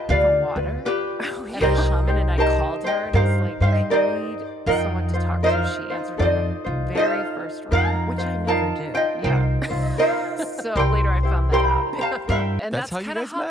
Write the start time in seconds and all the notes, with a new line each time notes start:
0.09 D2 F4 G4 B4 D5 F5
0.56 D2 F4 B4 D5
0.85 F4 G4 B4 D5
1.61 C2 D#4 G4 A#4 C5 D#5
1.65 C5
2.07 D#4 G4 C5
2.38 D#4 G4 A#4 C5 D#5 A5
2.84 D#4 G4 C5 D#5 G5
3.13 G2 D#4 G4 A#4 C5 F5
3.60 G2 D#4 G4 C5 D#5
3.90 D#4 G4 A#4 C5 D#5
4.45 D5
4.66 F2 D#4 F4 A#4 C5 D#5 G5
5.14 D#4 F4 C5
5.43 D#4 F4 A#4 C5 F5
5.90 D#4 F4 C5
6.01 D#5
6.18 F2 D#4 F4 A4 C5 D#5
6.22 C5
6.64 C2 D#4 F4 C5
6.95 D#4 F4 A4 C5 F5
6.99 C5
7.71 F2 D#4 F4 A#4 C5 F5 A#5
8.18 D#4 F4 C5
8.47 D#4 F4 A#4 C5 F5 A5
8.94 D#4 F4 C5 D#5 G5
9.22 C2 D#4 F4 A#4 C5 F5
9.70 C2 D#4 F4 C5
9.98 D#4 F4 A#4 C5 F5
10.75 C2 E4 G4 A#4 C5 G5 C6
11.23 E4 G4 C5
11.51 E4 G4 A#4 C5 G5 B5
11.72 A#5
11.98 G4 C5 A5
12.03 F5
12.28 G2 E4 G4 A#4 C5 E5 G5